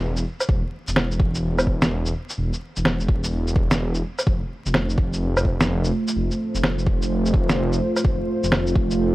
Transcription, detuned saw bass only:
Already playing: E1
0.49 E1
0.88 E1
1.20 E1
2.38 E1
2.77 E1
3.09 E1
4.27 F1
4.66 F1
4.98 F1
6.16 F1
6.55 F1
6.87 F1
8.05 F1
8.43 F1
8.76 F1

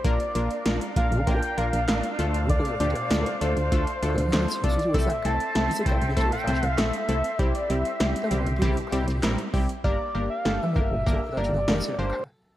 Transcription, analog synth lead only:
0.05 D5
0.97 F5
1.27 G5
1.58 F5
2.50 D5
2.80 D5
3.41 C5
4.33 C5
4.64 D5
4.94 E5
5.25 A5
5.86 G5
6.17 A5
6.32 G5
6.67 F5
6.78 E5
7.39 C5
7.55 D5
7.70 E5
9.84 D5
10.30 F5
10.62 E5
10.76 E5
11.37 D5
11.99 C5

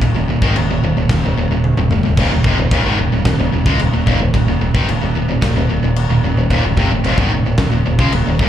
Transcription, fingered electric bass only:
0.01 D#1
0.16 D#1
0.29 D#1
0.42 G#1
0.56 D#1
0.70 D#1
0.83 D#1
0.97 D#1
1.09 D#1
1.25 D#1
1.38 D#1
1.50 D#1
1.77 D#1
1.91 D#1
2.05 D#1
2.18 D#1
2.32 D#1
2.45 F1
2.59 D#1
2.71 D#1
2.86 G#1
2.99 D#1
3.12 D#1
3.25 D#1
3.39 D#1
3.53 D#1
3.66 C#2
3.79 D#1
3.92 D#1
4.07 D#1
4.20 D#1
4.34 D#1
4.47 D#1
4.61 D#1
4.74 G#1
4.88 D#1
5.02 D#1
5.15 D#1
5.29 D#1
5.42 D#1
5.57 D#1
5.71 D#1
5.83 D#1
6.10 D#1
6.23 D#1
6.37 D#1
6.50 D#1
6.64 D#1
6.77 F1
6.91 D#1
7.05 D#1
7.18 G#1
7.32 D#1
7.45 D#1
7.58 D#1
7.72 D#1
7.86 D#1
7.99 C#2
8.13 D#1
8.26 D#1
8.39 D#1

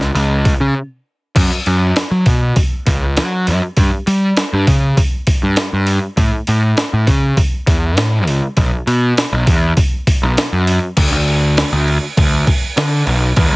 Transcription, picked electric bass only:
0.15 C#2
0.60 C#3
1.36 F#2
1.67 F#2
2.11 F#3
2.27 B2
2.87 C#2
3.18 F#3
3.48 F#2
3.77 G2
4.07 G3
4.53 G2
4.68 C#3
5.43 G2
5.73 G2
6.17 A2
6.48 A2
6.93 A2
7.07 C#3
7.67 E2
7.98 A2
8.27 C#2
8.57 B1
8.87 B2
9.32 B1
9.47 E2
10.23 B1
10.52 F#2
10.97 D2
11.12 D2
11.72 D2
12.18 D2
12.77 D3
13.07 B1
13.37 E2

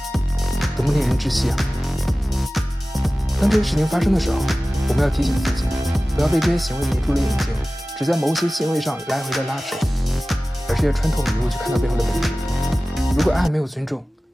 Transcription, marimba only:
3.91 E4
4.01 E4
4.26 E4
5.22 C4
11.66 F4
11.76 F4
12.14 E4
12.97 C4
13.11 C4

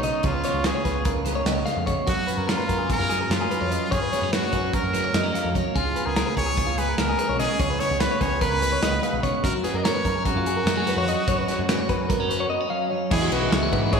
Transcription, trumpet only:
Already playing: D#4
0.24 F4
0.66 G#4
2.09 F#4
2.50 F4
2.92 A#4
3.31 F4
3.92 G#4
4.33 F#4
4.74 A#4
5.76 F4
6.06 G#4
6.37 C#5
6.78 B4
6.99 A#4
7.40 G#4
7.80 C#5
8.00 B4
8.22 C#5
8.42 B4
9.44 A#4
9.63 G#4
9.78 D#5
9.84 C#5
10.26 F#4
13.12 G#4
13.33 F#4
13.93 G#4

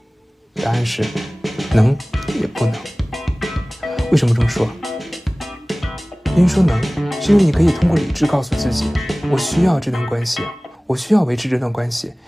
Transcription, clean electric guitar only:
1.71 C4 G4 B4 E5
1.85 muted clean electric guitar stroke
1.99 muted clean electric guitar stroke
2.13 C4 G4 B4 E5
2.27 muted clean electric guitar stroke
2.42 muted clean electric guitar stroke
2.55 C4 G4 B4 E5
2.70 muted clean electric guitar stroke
2.84 muted clean electric guitar stroke
3.13 C4 G4 B4 E5
3.27 muted clean electric guitar stroke
3.41 C4 G4 B4 E5
3.70 muted clean electric guitar stroke
3.83 C4 G4 B4 E5
3.97 C4 G4 B4 E5
4.12 muted clean electric guitar stroke
4.26 muted clean electric guitar stroke
4.40 C4 G4 B4 E5
4.55 muted clean electric guitar stroke
4.69 muted clean electric guitar stroke
4.83 C4 G4 B4 E5
4.98 muted clean electric guitar stroke
5.12 muted clean electric guitar stroke
5.40 C4 G4 B4 E5
5.55 muted clean electric guitar stroke
5.69 muted clean electric guitar stroke
5.83 C4 G4 B4 E5
5.98 muted clean electric guitar stroke
6.12 muted clean electric guitar stroke
6.25 C4 F#4 A4 E5
6.40 muted clean electric guitar stroke
6.54 muted clean electric guitar stroke
6.68 C4 F#4 A4 E5
6.82 muted clean electric guitar stroke
6.97 muted clean electric guitar stroke
7.11 C4 F#4 A4 E5
7.25 muted clean electric guitar stroke
7.39 muted clean electric guitar stroke
7.67 C4 F#4 A4 E5
7.95 muted clean electric guitar stroke
8.23 C4 F#4 A4 E5
8.39 muted clean electric guitar stroke
8.53 C4 F#4 A4 E5
8.67 muted clean electric guitar stroke
8.81 muted clean electric guitar stroke
8.96 C4 F#4 A4 E5
9.24 muted clean electric guitar stroke
9.37 C4 F#4 A4 E5
9.52 muted clean electric guitar stroke
9.65 muted clean electric guitar stroke
9.94 C4 F#4 A4 E5
10.08 muted clean electric guitar stroke
10.22 muted clean electric guitar stroke
10.36 C4 F#4 A4 E5
10.50 muted clean electric guitar stroke
10.64 muted clean electric guitar stroke

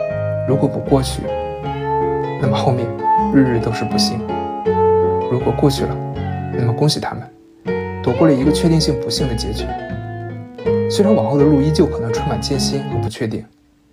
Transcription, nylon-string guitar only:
Already playing: D#4 G#4 C5
0.09 D#3
0.48 G#3 D#4 C5
0.85 D#3
1.22 D#4 G#4 C5
1.63 C#3
2.00 C#4 F4 G#4
2.39 G#3
2.79 C#4 F4 G#4
3.17 G#3
3.53 C#4 G#4 F5
3.90 G#3
4.28 C#4 F4 G#4
4.65 F#3
5.02 A3 C#4 F#4
5.40 C#3
5.77 A3 C#4 F#4
6.16 C#3
6.52 C#4 F#4 A4
7.66 F#3
8.05 C#4
8.42 F#3
8.80 C#4
9.17 B3
9.55 B3
9.92 B3
10.29 B3
10.66 G#3
11.04 D#4
11.41 G#4
11.79 D#4
12.15 C#3
12.54 G#3
12.91 F4

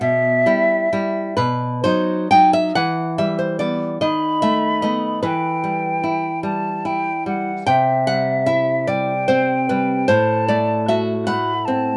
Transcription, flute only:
0.02 E5
4.02 B5
5.25 G5
6.44 A5
6.86 G5
7.27 F#5
7.67 E5
8.89 G5
10.09 A5
11.27 B5
11.65 A5

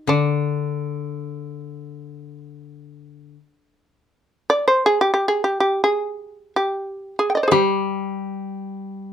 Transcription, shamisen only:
0.09 D4
1.27 C#4
1.55 C4
4.50 D5
4.68 C5
4.86 G#4
5.01 G4
5.14 G4
5.28 G#4
5.44 G4
5.60 G4
5.84 G#4
6.56 G4
7.19 G#4
7.30 G5
7.35 D5 D#5
7.43 C5
7.48 G#4
7.52 G4

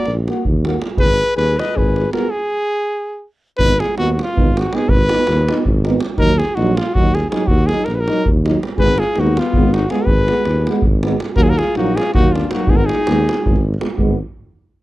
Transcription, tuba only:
0.07 A#1
0.47 D#2
0.98 G#1
1.37 D#2
1.76 G#1
3.59 G#1
3.98 D#2
4.37 G#1
4.87 G#1
5.28 D#2
5.67 G#1
6.20 D#2
6.57 A#1
6.95 D#2
7.50 D#2
7.87 A#1
8.26 D#2
8.79 G#1
9.17 D#2
9.55 G#1
10.07 G#1
10.45 D#2
10.84 G#1
11.37 D#2
11.76 A#1
12.15 D#2
12.67 G#1
13.07 D#2
13.46 G#1
13.99 G#1

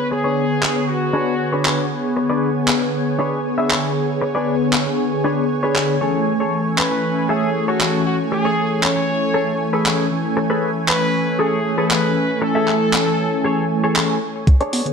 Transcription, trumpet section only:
0.12 G#4
0.88 F#4
6.78 B4
7.29 G#4
7.68 F#4
8.06 F#4
8.32 G#4
8.83 C#5
10.88 B4
11.40 G#4
11.91 B4
12.42 A4

